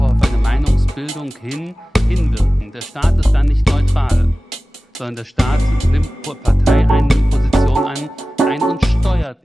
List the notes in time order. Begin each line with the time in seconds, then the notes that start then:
Already playing: A1
0.23 G#1, kick, cross-stick, closed hi-hat
0.44 closed hi-hat
0.66 F#1, closed hi-hat
0.88 closed hi-hat
1.09 closed hi-hat
1.31 closed hi-hat
1.51 closed hi-hat
1.95 A1, kick, cross-stick, closed hi-hat
2.16 closed hi-hat
2.37 F#1, closed hi-hat
2.81 closed hi-hat
3.02 E1, closed hi-hat
3.23 G#1, closed hi-hat
3.67 F#1, kick, cross-stick, closed hi-hat
3.88 closed hi-hat
4.09 E1, closed hi-hat
4.52 closed hi-hat
4.74 closed hi-hat
4.95 closed hi-hat
5.17 closed hi-hat
5.39 G#1, kick, cross-stick, closed hi-hat
5.60 closed hi-hat
5.80 E1, closed hi-hat
6.03 closed hi-hat
6.24 closed hi-hat
6.45 F#1, closed hi-hat
6.66 A1 C#4 F#4 A4, closed hi-hat
6.90 C#4 F#4 A4
7.10 G#1, kick, cross-stick, closed hi-hat
7.31 closed hi-hat
7.53 F#1 C#4 F#4 A4, cross-stick, closed hi-hat
7.75 C#4 F#4 A4, closed hi-hat
7.96 closed hi-hat
8.18 closed hi-hat
8.38 C#4 F#4 A4, closed hi-hat
8.60 C#4 F#4 A4, closed hi-hat
8.83 A1, kick, cross-stick, closed hi-hat
9.03 closed hi-hat